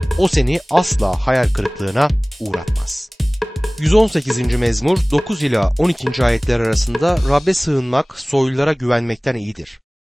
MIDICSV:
0, 0, Header, 1, 3, 480
1, 0, Start_track
1, 0, Tempo, 441176
1, 360, Time_signature, 4, 2, 24, 8
1, 9495, End_track
2, 0, Start_track
2, 0, Title_t, "Analog synth bass"
2, 0, Program_c, 0, 38
2, 0, Note_on_c, 0, 39, 82
2, 212, Note_off_c, 0, 39, 0
2, 9495, End_track
3, 0, Start_track
3, 0, Title_t, "Drums"
3, 33, Note_on_c, 9, 36, 65
3, 33, Note_on_c, 9, 42, 34
3, 119, Note_on_c, 9, 37, 60
3, 119, Note_on_c, 9, 46, 100
3, 141, Note_off_c, 9, 42, 0
3, 142, Note_off_c, 9, 36, 0
3, 228, Note_off_c, 9, 37, 0
3, 228, Note_off_c, 9, 46, 0
3, 272, Note_on_c, 9, 42, 57
3, 361, Note_on_c, 9, 36, 113
3, 381, Note_off_c, 9, 42, 0
3, 469, Note_off_c, 9, 36, 0
3, 513, Note_on_c, 9, 42, 34
3, 600, Note_on_c, 9, 46, 96
3, 622, Note_off_c, 9, 42, 0
3, 709, Note_off_c, 9, 46, 0
3, 752, Note_on_c, 9, 42, 64
3, 839, Note_on_c, 9, 37, 116
3, 861, Note_off_c, 9, 42, 0
3, 948, Note_off_c, 9, 37, 0
3, 992, Note_on_c, 9, 42, 48
3, 993, Note_on_c, 9, 36, 96
3, 1079, Note_on_c, 9, 46, 94
3, 1101, Note_off_c, 9, 42, 0
3, 1102, Note_off_c, 9, 36, 0
3, 1188, Note_off_c, 9, 46, 0
3, 1232, Note_on_c, 9, 42, 59
3, 1233, Note_on_c, 9, 36, 58
3, 1340, Note_off_c, 9, 42, 0
3, 1342, Note_off_c, 9, 36, 0
3, 1472, Note_on_c, 9, 42, 48
3, 1559, Note_on_c, 9, 46, 96
3, 1560, Note_on_c, 9, 36, 96
3, 1581, Note_off_c, 9, 42, 0
3, 1668, Note_off_c, 9, 46, 0
3, 1669, Note_off_c, 9, 36, 0
3, 1712, Note_on_c, 9, 42, 61
3, 1799, Note_on_c, 9, 37, 122
3, 1821, Note_off_c, 9, 42, 0
3, 1908, Note_off_c, 9, 37, 0
3, 1952, Note_on_c, 9, 42, 35
3, 2039, Note_on_c, 9, 46, 101
3, 2061, Note_off_c, 9, 42, 0
3, 2148, Note_off_c, 9, 46, 0
3, 2192, Note_on_c, 9, 42, 61
3, 2280, Note_on_c, 9, 36, 105
3, 2301, Note_off_c, 9, 42, 0
3, 2389, Note_off_c, 9, 36, 0
3, 2433, Note_on_c, 9, 42, 35
3, 2519, Note_on_c, 9, 46, 104
3, 2542, Note_off_c, 9, 42, 0
3, 2628, Note_off_c, 9, 46, 0
3, 2672, Note_on_c, 9, 42, 63
3, 2760, Note_on_c, 9, 37, 109
3, 2781, Note_off_c, 9, 42, 0
3, 2869, Note_off_c, 9, 37, 0
3, 2912, Note_on_c, 9, 36, 94
3, 2912, Note_on_c, 9, 42, 51
3, 2999, Note_on_c, 9, 46, 93
3, 3021, Note_off_c, 9, 36, 0
3, 3021, Note_off_c, 9, 42, 0
3, 3108, Note_off_c, 9, 46, 0
3, 3152, Note_on_c, 9, 42, 63
3, 3261, Note_off_c, 9, 42, 0
3, 3392, Note_on_c, 9, 42, 52
3, 3479, Note_on_c, 9, 46, 98
3, 3480, Note_on_c, 9, 36, 93
3, 3501, Note_off_c, 9, 42, 0
3, 3587, Note_off_c, 9, 46, 0
3, 3589, Note_off_c, 9, 36, 0
3, 3631, Note_on_c, 9, 42, 65
3, 3719, Note_on_c, 9, 37, 118
3, 3740, Note_off_c, 9, 42, 0
3, 3827, Note_off_c, 9, 37, 0
3, 3872, Note_on_c, 9, 42, 35
3, 3873, Note_on_c, 9, 36, 60
3, 3959, Note_on_c, 9, 37, 58
3, 3959, Note_on_c, 9, 46, 97
3, 3981, Note_off_c, 9, 36, 0
3, 3981, Note_off_c, 9, 42, 0
3, 4068, Note_off_c, 9, 37, 0
3, 4068, Note_off_c, 9, 46, 0
3, 4112, Note_on_c, 9, 42, 63
3, 4201, Note_on_c, 9, 36, 106
3, 4221, Note_off_c, 9, 42, 0
3, 4309, Note_off_c, 9, 36, 0
3, 4352, Note_on_c, 9, 42, 37
3, 4439, Note_on_c, 9, 46, 99
3, 4461, Note_off_c, 9, 42, 0
3, 4548, Note_off_c, 9, 46, 0
3, 4591, Note_on_c, 9, 42, 66
3, 4679, Note_on_c, 9, 37, 105
3, 4700, Note_off_c, 9, 42, 0
3, 4788, Note_off_c, 9, 37, 0
3, 4831, Note_on_c, 9, 42, 51
3, 4833, Note_on_c, 9, 36, 88
3, 4920, Note_on_c, 9, 46, 100
3, 4940, Note_off_c, 9, 42, 0
3, 4942, Note_off_c, 9, 36, 0
3, 5029, Note_off_c, 9, 46, 0
3, 5072, Note_on_c, 9, 42, 62
3, 5073, Note_on_c, 9, 36, 55
3, 5180, Note_off_c, 9, 42, 0
3, 5182, Note_off_c, 9, 36, 0
3, 5312, Note_on_c, 9, 42, 50
3, 5399, Note_on_c, 9, 46, 108
3, 5401, Note_on_c, 9, 36, 93
3, 5421, Note_off_c, 9, 42, 0
3, 5508, Note_off_c, 9, 46, 0
3, 5510, Note_off_c, 9, 36, 0
3, 5552, Note_on_c, 9, 42, 63
3, 5639, Note_on_c, 9, 37, 109
3, 5661, Note_off_c, 9, 42, 0
3, 5747, Note_off_c, 9, 37, 0
3, 5792, Note_on_c, 9, 42, 35
3, 5878, Note_on_c, 9, 46, 102
3, 5901, Note_off_c, 9, 42, 0
3, 5987, Note_off_c, 9, 46, 0
3, 6031, Note_on_c, 9, 42, 59
3, 6121, Note_on_c, 9, 36, 110
3, 6140, Note_off_c, 9, 42, 0
3, 6230, Note_off_c, 9, 36, 0
3, 6272, Note_on_c, 9, 42, 36
3, 6359, Note_on_c, 9, 46, 104
3, 6381, Note_off_c, 9, 42, 0
3, 6467, Note_off_c, 9, 46, 0
3, 6512, Note_on_c, 9, 42, 63
3, 6600, Note_on_c, 9, 37, 105
3, 6621, Note_off_c, 9, 42, 0
3, 6709, Note_off_c, 9, 37, 0
3, 6753, Note_on_c, 9, 36, 93
3, 6753, Note_on_c, 9, 42, 50
3, 6840, Note_on_c, 9, 46, 104
3, 6862, Note_off_c, 9, 36, 0
3, 6862, Note_off_c, 9, 42, 0
3, 6949, Note_off_c, 9, 46, 0
3, 6993, Note_on_c, 9, 36, 56
3, 6993, Note_on_c, 9, 42, 60
3, 7102, Note_off_c, 9, 36, 0
3, 7102, Note_off_c, 9, 42, 0
3, 7233, Note_on_c, 9, 42, 51
3, 7319, Note_on_c, 9, 46, 106
3, 7321, Note_on_c, 9, 36, 91
3, 7342, Note_off_c, 9, 42, 0
3, 7428, Note_off_c, 9, 46, 0
3, 7430, Note_off_c, 9, 36, 0
3, 7472, Note_on_c, 9, 42, 63
3, 7559, Note_on_c, 9, 37, 109
3, 7581, Note_off_c, 9, 42, 0
3, 7668, Note_off_c, 9, 37, 0
3, 7712, Note_on_c, 9, 42, 36
3, 7713, Note_on_c, 9, 36, 55
3, 7799, Note_on_c, 9, 49, 81
3, 7800, Note_off_c, 9, 36, 0
3, 7800, Note_on_c, 9, 36, 107
3, 7821, Note_off_c, 9, 42, 0
3, 7908, Note_off_c, 9, 49, 0
3, 7909, Note_off_c, 9, 36, 0
3, 9495, End_track
0, 0, End_of_file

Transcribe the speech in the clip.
O seni asla hayal kırıklığına uğratmaz. 118. mezmur 9 ila 12. ayetler arasında Rab'be sığınmak soylulara güvenmekten iyidir.